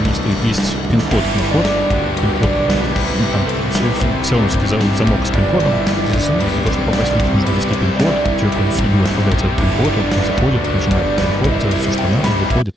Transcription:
Already playing: overdriven electric guitar D3 E3 A3 D4, distorted electric guitar D3 A3 D4
0.05 fingered electric bass C2, kick, crash
0.31 crash
0.58 snare, crash
0.85 high tom
0.98 snare
1.10 fingered electric bass G1, overdriven electric guitar G2 D3 G3 B3 D4 G4, clean electric guitar E4 E5, kick, crash
1.37 overdriven electric guitar G3 B3 D4 G4, ride
1.51 clean electric guitar D4 D5
1.63 overdriven electric guitar G2 D3 G3 B3 D4 G4, snare, ride
1.90 fingered electric bass D2, overdriven electric guitar G3 B3 D4 G4, clean electric guitar F#4 F#5, kick, ride
2.16 overdriven electric guitar G3 B3 D4 G4, ride
2.42 fingered electric bass B1, overdriven electric guitar G2 D3 G3 B3 D4 G4, clean electric guitar D4 D5, kick, ride
2.68 distorted electric guitar G2 D3, overdriven electric guitar G3 B3 D4 G4, clean electric guitar B3 B4, snare, ride
2.83 snare
2.94 fingered electric bass C2, overdriven electric guitar C3 G3 C4 E4 G4, clean electric guitar B3 B4, kick, crash
3.20 overdriven electric guitar C3 G3 C4 E4 G4
3.47 clean electric guitar A3 A4, overdriven electric guitar C4 E4 G4, ride
3.73 overdriven electric guitar C3 G3 C4 E4 G4, clean electric guitar B3 B4, snare, ride
4.00 fingered electric bass C2, distorted electric guitar G3, clean electric guitar C4 C5, overdriven electric guitar C4 E4 G4, kick, ride
4.27 overdriven electric guitar G3 C4 E4 G4, ride
4.52 fingered electric bass G2, overdriven electric guitar C3 G3 C4 E4 G4, kick, ride
4.79 distorted electric guitar C3, overdriven electric guitar G3 C4 E4 G4, snare, ride
4.94 snare
5.06 fingered electric bass B1, distorted electric guitar G3, overdriven electric guitar C4 E4 G4, kick, ride
5.33 fingered electric bass G1, overdriven electric guitar G2 D3 G3 B3 D4 G4, clean electric guitar D4 D5, kick, ride
5.59 overdriven electric guitar G3 B3 D4 G4, ride
5.73 clean electric guitar E4 E5
5.86 overdriven electric guitar G2 D3 G3 B3 D4 G4, snare, ride
6.11 fingered electric bass D2, overdriven electric guitar G3 B3 D4 G4, clean electric guitar D4 D5, kick, ride
6.39 overdriven electric guitar G3 B3 D4 G4, clean electric guitar B3 B4, ride
6.65 fingered electric bass B1, overdriven electric guitar G2 D3 G3 B3 D4 G4, clean electric guitar C4 C5, kick, ride
6.91 distorted electric guitar G2 D3, overdriven electric guitar G3 B3 D4 G4, clean electric guitar D4 D5, snare, ride
7.07 snare
7.19 fingered electric bass C2, overdriven electric guitar C3 G3 C4 E4 G4, clean electric guitar C4 C5, kick, ride
7.44 overdriven electric guitar C3 G3 C4 E4 G4, clean electric guitar B3 B4, ride
7.71 clean electric guitar C4 C5, overdriven electric guitar E4 G4, ride
7.75 overdriven electric guitar C4
7.97 overdriven electric guitar C3 G3 C4, clean electric guitar D4 D5, snare, ride
8.01 overdriven electric guitar E4 G4
8.24 fingered electric bass C2, distorted electric guitar G3, overdriven electric guitar C4 E4 G4, clean electric guitar E4 E5, kick, ride
8.51 overdriven electric guitar G3 C4 E4 G4, ride
8.78 fingered electric bass G2, overdriven electric guitar C3 G3 C4 E4 G4, kick, ride
9.04 distorted electric guitar C3, overdriven electric guitar G3 C4 E4 G4, snare, ride
9.19 snare
9.31 fingered electric bass B1, distorted electric guitar G3, overdriven electric guitar C4 E4 G4, kick, ride
9.58 fingered electric bass G1, overdriven electric guitar G2 D3 G3 B3 D4, clean electric guitar E4 E5, kick, crash
9.84 overdriven electric guitar G3 B3 D4, ride
9.98 clean electric guitar D4 D5
10.10 overdriven electric guitar G2 D3 G3 B3 D4, snare, ride
10.31 clean electric guitar E5
10.37 fingered electric bass D2, overdriven electric guitar G3 B3 D4, clean electric guitar F#4 F#5, kick, ride
10.64 overdriven electric guitar D3 G3 B3 D4, ride
10.90 fingered electric bass G1, overdriven electric guitar G2 D3 G3 B3 D4, clean electric guitar D4 D5, kick, ride
11.16 distorted electric guitar G2, overdriven electric guitar D3 G3 B3 D4, clean electric guitar B3 B4, snare, ride
11.31 snare
11.43 fingered electric bass C2, overdriven electric guitar C3 G3 C4 E4, clean electric guitar E4 E5, kick, ride
11.70 overdriven electric guitar C3 G3 C4 E4, ride
11.97 overdriven electric guitar G3 C4 E4, clean electric guitar G4 G5, ride
12.23 overdriven electric guitar C3 G3 C4 E4, clean electric guitar B4 B5, snare, ride
12.50 fingered electric bass C2, overdriven electric guitar G3 C4 E4, clean electric guitar E4 E5, kick, ride

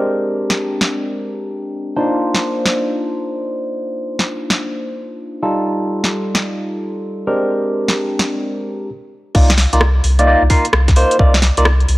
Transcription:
Already playing: tine electric piano G#3 C4 D4 G4 A#4
0.50 snare
0.81 snare
1.96 tine electric piano A#3 D4 D#4 F4 C5
2.35 snare
2.66 snare
4.19 snare
4.50 snare
5.43 tine electric piano G3 D#4 F4 A4
6.04 snare
6.35 snare
7.27 tine electric piano G#3 C4 D4 G4 A#4
7.88 snare
8.19 snare
9.35 sub bass C2, tine electric piano A#3 D#4 F4 D5, kick, crash
9.50 snare, closed hi-hat
9.58 snare, open hi-hat
9.73 sub bass C2, tine electric piano A#3 D#4 F4 D5, closed hi-hat
9.81 cross-stick
10.04 sub bass C2, open hi-hat
10.19 tine electric piano A#3 D#4 F4 D5, closed hi-hat
10.27 tine electric piano A#3 D#4 F4 D5
10.42 sub bass C2
10.50 tine electric piano A#3 D#4 F4 F5, kick, open hi-hat
10.65 closed hi-hat
10.73 sub bass C2, cross-stick
10.88 kick, snare, closed hi-hat
10.96 tine electric piano A#3 D#4 F4 C5, open hi-hat
11.11 closed hi-hat
11.19 sub bass C2, tine electric piano A#3 D#4 F4 D5, kick
11.34 snare, closed hi-hat
11.42 snare, open hi-hat
11.57 sub bass C2, tine electric piano A#3 D#4 F4 D5, closed hi-hat
11.65 cross-stick
11.80 closed hi-hat
11.88 sub bass C2, open hi-hat

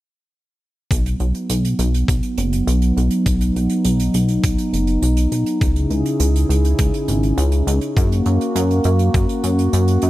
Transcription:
0.91 analog synth bass B1, analog synth pad F#3 B3 D#4, kick, closed hi-hat
1.06 closed hi-hat
1.20 analog synth bass B1, closed hi-hat
1.35 closed hi-hat
1.49 analog synth bass B1, closed hi-hat
1.65 closed hi-hat
1.79 analog synth bass B1, closed hi-hat
1.94 closed hi-hat
2.08 analog synth bass B1, kick, closed hi-hat
2.23 closed hi-hat
2.38 analog synth bass F#1, closed hi-hat
2.53 closed hi-hat
2.67 analog synth bass B1, closed hi-hat
2.82 closed hi-hat
2.97 analog synth bass B1, closed hi-hat
3.11 closed hi-hat
3.26 analog synth bass B1, kick, closed hi-hat
3.41 closed hi-hat
3.55 analog synth bass B1, closed hi-hat
3.70 closed hi-hat
3.85 analog synth bass B1, closed hi-hat
4.00 closed hi-hat
4.14 analog synth bass B1, closed hi-hat
4.28 closed hi-hat
4.43 analog synth bass B1, kick, closed hi-hat
4.58 closed hi-hat
4.73 analog synth bass F#1, closed hi-hat
4.87 closed hi-hat
5.02 analog synth bass B1, closed hi-hat
5.17 closed hi-hat
5.32 analog synth bass B1, closed hi-hat
5.46 closed hi-hat
5.61 analog synth bass C#2, analog synth pad C#3 C#4 E4 G#4, kick, closed hi-hat
5.76 closed hi-hat
5.90 analog synth bass C#2, closed hi-hat
6.06 closed hi-hat
6.20 analog synth bass C#2, closed hi-hat
6.36 closed hi-hat
6.49 analog synth bass C#2, closed hi-hat
6.65 closed hi-hat
6.79 analog synth bass C#2, kick, closed hi-hat
6.94 closed hi-hat
7.08 analog synth bass G#1, closed hi-hat
7.23 closed hi-hat
7.38 analog synth bass C#2, closed hi-hat
7.52 closed hi-hat
7.67 analog synth bass C#2, closed hi-hat
7.81 closed hi-hat
7.97 analog synth bass F#2, analog synth pad A#3 F#4, kick, closed hi-hat
8.12 closed hi-hat
8.26 analog synth bass F#2, closed hi-hat
8.41 closed hi-hat
8.55 analog synth bass F#2, closed hi-hat
8.71 closed hi-hat
8.84 analog synth bass F#2, closed hi-hat
8.99 closed hi-hat
9.14 analog synth bass F#2, kick, closed hi-hat
9.29 closed hi-hat
9.44 analog synth bass F#2, closed hi-hat
9.59 closed hi-hat
9.73 analog synth bass F#2, closed hi-hat
9.88 closed hi-hat
10.02 analog synth bass F#2, closed hi-hat

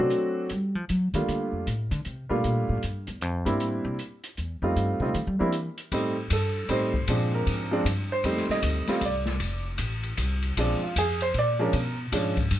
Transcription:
Already playing: upright piano F#3 A3 C4
0.00 upright piano D4 F#4
0.10 closed hi-hat
0.50 upright bass G3, closed hi-hat
0.75 upright bass F3
0.89 upright bass F#3, closed hi-hat
1.14 upright bass D#3, upright piano G3 A3 A#3 D4 F4, closed hi-hat
1.28 upright bass D3, closed hi-hat
1.52 upright bass F2
1.67 upright bass A2, closed hi-hat
1.91 upright bass D3, closed hi-hat
2.05 upright bass C3, closed hi-hat
2.29 upright bass B2, upright piano G3 A3 A#3 D4 F4
2.44 upright bass A#2, closed hi-hat
2.69 upright bass A2
2.83 upright bass G2, closed hi-hat
3.07 upright bass E2, closed hi-hat
3.21 upright bass F2, closed hi-hat
3.45 upright bass G2, upright piano G3 A#3 C4 D4 E4, closed hi-hat
3.60 upright bass A2, closed hi-hat
3.85 upright bass C3
3.99 closed hi-hat
4.24 closed hi-hat
4.37 upright bass E2, closed hi-hat
4.62 upright bass F2, upright piano G3 A3 C4 D#4 F4
4.76 upright bass G2, closed hi-hat
5.00 upright bass C3, upright piano G3 A3 C4 D#4 F4
5.14 upright bass D#3, closed hi-hat
5.27 upright bass G3
5.39 upright bass F3, upright piano G3 A#3 C4 D4 E4
5.52 upright bass E3, closed hi-hat
5.78 closed hi-hat
5.92 upright bass A2, upright piano G3 A3 C4 D#4, kick, ride
6.30 upright bass G2, upright piano A4, kick, hi-hat pedal, ride
6.69 upright bass A2, upright piano G3 A3 C4 D#4 C5, kick, ride
6.94 kick
7.08 upright bass A#2, upright piano F3 G#3 C4 D4, kick, ride
7.35 upright piano A#4
7.47 upright bass G#2, kick, ride
7.71 upright piano F3 G#3 C4 D4
7.85 upright bass G2, kick, hi-hat pedal, ride
8.12 upright piano C5
8.24 upright bass F2, upright piano G3 A3 C4 D#4, kick, ride
8.37 snare
8.49 upright piano D#5, muted upright bass stroke, snare
8.63 upright bass D2, kick, hi-hat pedal, ride
8.87 upright piano G3 A3 C4 F4, muted upright bass stroke, snare, ride
9.01 upright bass C2, kick, ride
9.05 upright piano D5
9.26 snare
9.40 upright bass F1, kick, ride
9.78 upright bass A1, kick, hi-hat pedal, ride
10.03 ride
10.17 upright bass C2, kick, hi-hat pedal, ride
10.42 ride
10.57 upright bass A#1, upright piano F3 G#3 C4 D4 D5, kick, ride
10.83 upright piano F4
10.96 upright bass F2, upright piano G#4, kick, hi-hat pedal, ride
11.21 upright piano C5, ride
11.34 upright bass A#2, kick, ride
11.39 upright piano D5
11.59 upright piano F3 G#3 C#4 D4 A#4
11.73 upright bass B2, kick, ride
12.12 upright bass G#2, upright piano F3 G#3 C#4 D4, kick, hi-hat pedal, ride
12.37 kick, ride
12.51 upright bass G2, kick, ride

